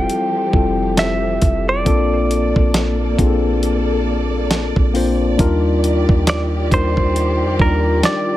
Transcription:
Already playing: F3 G3 C4 E4 F4 G4 A4 G5
0.10 closed hi-hat
0.52 F1 G3 C4 E4 F4 A4, kick
0.97 E5, snare, closed hi-hat
1.42 F1, kick, closed hi-hat
1.69 D5
1.85 A#1 A#3 C4 D4 F4 A4 D5, kick, closed hi-hat
2.31 closed hi-hat
2.56 A#1, kick
2.74 snare, closed hi-hat
3.18 A#1 A#3 C4 D4 F4 G#4, kick, closed hi-hat
3.27 A4
3.35 C5
3.63 closed hi-hat
4.51 snare, closed hi-hat
4.76 A#1, kick
4.93 A#3 C4 D4 F4 C5, open hi-hat
5.38 D#2 D#3 G3 D4 D#4 F4 G4 A#4, kick, closed hi-hat
5.84 closed hi-hat
6.09 D#2, kick
6.27 D5, snare, closed hi-hat
6.70 D#2 G3 D4 D#4 F4 A#4 C5, kick, closed hi-hat
6.97 kick
7.16 closed hi-hat
7.42 F2
7.58 D#2 G3 D4 D#4 F4 A#4, kick
8.03 D5, snare, closed hi-hat

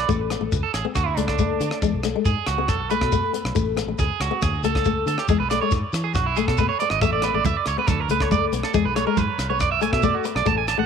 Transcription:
0.09 A1 A3, kick, shekere
0.30 B3, cross-stick, closed hi-hat, shekere
0.41 A1 A3
0.52 C#2, kick, shekere
0.63 A4
0.74 A1 G#4, cross-stick, closed hi-hat, shekere
0.85 B3
0.95 D2 F#4, kick, cross-stick, shekere
1.06 E4
1.17 C#2 A3 D4, closed hi-hat, shekere
1.28 D4, kick, cross-stick
1.39 A3, kick, shekere
1.60 D3 B3, closed hi-hat, shekere
1.71 cross-stick
1.82 E2 G#3, kick, shekere
1.94 B1
2.03 A3, cross-stick, closed hi-hat, shekere
2.15 G#3
2.25 G#2 G#4, kick, shekere
2.46 C#2 F#4, cross-stick, closed hi-hat, shekere
2.58 B3
2.68 B1 A4, kick, cross-stick, shekere
2.90 A3 B4, closed hi-hat, shekere
3.01 B2, kick, cross-stick
3.12 A3, kick, shekere
3.33 B3, closed hi-hat, shekere
3.45 B1, cross-stick
3.55 A1 A3, kick, shekere
3.77 B3, cross-stick, closed hi-hat, shekere
3.87 A1 A3
3.99 C#2 G#4, kick, shekere
4.20 C#2 F#4, cross-stick, closed hi-hat, shekere
4.31 B3
4.42 D2 G#4, kick, cross-stick, shekere
4.63 C#2 A3 A4, closed hi-hat, shekere
4.75 kick, cross-stick
4.85 A3, kick, shekere
5.06 D3 B3 A4, closed hi-hat, shekere
5.18 G4, cross-stick
5.28 E2 G#3 G#4, kick, shekere
5.39 B1 B4
5.50 A3 D5, cross-stick, closed hi-hat, shekere
5.61 G#3 C#5
5.71 G#2, kick, shekere
5.93 E3, cross-stick, closed hi-hat, shekere
6.04 G#4
6.14 B1 F#4, kick, cross-stick, shekere
6.26 E4
6.36 A3 G#4, closed hi-hat, shekere
6.48 B2 A4, kick, cross-stick
6.57 A3 B4, kick, shekere
6.69 C#5
6.80 B3 D5, closed hi-hat, shekere
6.90 G#1 D#5, cross-stick
7.01 A1 A3 E5, kick, muted conga, shekere
7.13 D5
7.22 B3 B4, cross-stick, closed hi-hat, muted conga, shekere
7.34 A1 A3 D5
7.44 C#2 E5, kick, high conga, shekere
7.57 D5
7.66 C#2 C#5, cross-stick, closed hi-hat, shekere
7.78 B3 B4
7.87 D2 A4, kick, cross-stick, muted conga, high conga, shekere
8.00 A#4
8.09 C#2 A3 B4, closed hi-hat, shekere
8.20 C#5, kick, cross-stick
8.31 A3 D5, kick, muted conga, high conga, shekere
8.52 B1 B3, closed hi-hat, shekere
8.63 A4, cross-stick
8.74 E2 G#3 G#4, kick, shekere
8.84 B1 B4
8.96 A3 C#5, cross-stick, closed hi-hat, muted conga, shekere
9.07 G#3 A#4
9.17 G#2 B4, kick, high conga, shekere
9.38 C2, cross-stick, closed hi-hat, shekere
9.50 B3 C#5
9.60 B1 D5, kick, cross-stick, muted conga, shekere
9.72 E5
9.81 A3 G#5, closed hi-hat, shekere
9.93 B2 E5, kick, cross-stick
10.03 A3 D5, kick, muted conga, high conga, shekere
10.14 F#4
10.24 B3, muted clean electric guitar stroke, closed hi-hat, shekere
10.36 B1 D5, cross-stick
10.46 A1 A3 A5, kick, muted conga, shekere
10.57 G#5
10.68 A5, cross-stick, closed hi-hat, muted conga, shekere
10.78 A1 A3 F#5

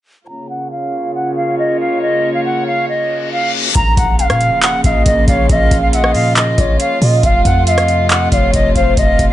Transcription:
0.28 C#3 A#3 F4 C#5 A#5
0.49 F#5
0.71 F5
1.15 F#5
1.36 F5
1.59 D#5
1.80 F5
2.02 D#5
2.34 F5
2.45 F#5
2.67 F5
2.89 D#5, reverse cymbal
3.32 F5
3.75 A#1 C#3 F3 A#3 F4 A#5, kick, closed hi-hat, impact
3.97 A#1 F#5, kick, closed hi-hat
4.19 F5, closed hi-hat
4.30 A#2, cross-stick, closed hi-hat
4.41 closed hi-hat
4.63 F#5, clap, closed hi-hat
4.84 A#1 D#5 F5, kick, closed hi-hat
5.06 A#1 D#5, kick, closed hi-hat
5.28 A#1 C#5 F5, kick, closed hi-hat
5.49 A#1 D#5 F5, kick, closed hi-hat
5.71 A#1, kick, closed hi-hat
5.82 F5
5.93 D#5 F#5, closed hi-hat
6.04 cross-stick
6.14 A#2 F5, open hi-hat
6.36 D#5, clap, closed hi-hat
6.58 A#1 C#5, kick, closed hi-hat
6.80 F5, closed hi-hat
7.02 A#2 D#5, open hi-hat
7.23 F1 C3 A3 F5, kick, closed hi-hat
7.45 F2 F#5, kick, closed hi-hat
7.67 D#5 F5, closed hi-hat
7.78 cross-stick, closed hi-hat
7.88 closed hi-hat
8.10 F#5, clap, closed hi-hat
8.32 F1 C#5 F5, kick, closed hi-hat
8.54 F1 D#5, kick, closed hi-hat
8.75 F1 C5 F5, kick, closed hi-hat
8.97 F1 D#5 F5, kick, closed hi-hat
9.19 F1, kick, closed hi-hat
9.30 F5

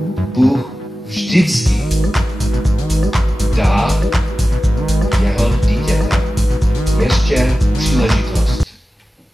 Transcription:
Already playing: G#3 D#4 F#4 B4 G#5
0.05 G#3
0.17 F#2, shaker
0.42 G#2, shaker
0.55 B2
1.16 high tom
1.29 high tom
1.41 mid tom
1.54 mid tom
1.66 G#2 G#3 D#4 F#4 B4, kick, crash, tambourine, shaker
1.79 D#3, tambourine
1.91 G#1, open hi-hat, tambourine, shaker
2.04 G#3, cross-stick, tambourine
2.14 F#2, kick, snare, clap, tambourine, shaker
2.29 tambourine
2.40 G#1 G#2, kick, open hi-hat, tambourine, shaker
2.53 B2, tambourine
2.65 G#2, kick, tambourine, shaker
2.78 D#3, closed hi-hat, tambourine
2.90 G#1, open hi-hat, tambourine, shaker
3.03 G#3, cross-stick, tambourine
3.14 G#1 F#2, kick, snare, clap, tambourine, shaker
3.28 tambourine
3.40 G#1 G#2, open hi-hat, tambourine, shaker
3.53 B2, kick, closed hi-hat, tambourine
3.64 G#2, kick, tambourine, shaker
3.77 D#3, closed hi-hat, tambourine
3.89 G#1, open hi-hat, tambourine, shaker
4.02 G#3, cross-stick, tambourine
4.13 F#2, kick, snare, clap, tambourine, shaker
4.28 tambourine
4.39 G#1 G#2, kick, open hi-hat, tambourine, shaker
4.52 B2, tambourine
4.64 G#2, kick, tambourine, shaker
4.77 D#3, tambourine
4.88 G#1, open hi-hat, tambourine, shaker
5.01 G#3, cross-stick, tambourine
5.13 G#1 F#2, kick, snare, clap, open hi-hat, tambourine, shaker
5.27 tambourine
5.38 G#1 G#2, open hi-hat, tambourine, shaker
5.50 B2, kick, snare, tambourine
5.63 G#2, kick, tambourine, shaker
5.76 D#3, tambourine
5.88 G#1, open hi-hat, tambourine, shaker
6.01 G#3, cross-stick, tambourine
6.12 F#2, kick, snare, clap, tambourine, shaker
6.26 tambourine
6.37 G#1 G#2, kick, open hi-hat, tambourine, shaker
6.50 B2, tambourine
6.62 G#2, kick, tambourine, shaker
6.75 D#3, closed hi-hat, tambourine
6.86 G#1, open hi-hat, tambourine, shaker
7.00 G#3, cross-stick, tambourine
7.11 G#1 F#2, kick, snare, clap, tambourine, shaker
7.25 tambourine
7.36 G#1 G#2, open hi-hat, tambourine, shaker
7.49 B2, kick, closed hi-hat, tambourine
7.61 G#2, kick, tambourine, shaker
7.74 D#3, closed hi-hat, tambourine
7.86 G#1, open hi-hat, tambourine, shaker
7.99 G#3, cross-stick, tambourine
8.10 F#2, kick, snare, clap, tambourine, shaker
8.24 tambourine
8.35 G#1 G#2, kick, open hi-hat, tambourine, shaker
8.48 B2, tambourine
8.60 G#2, shaker

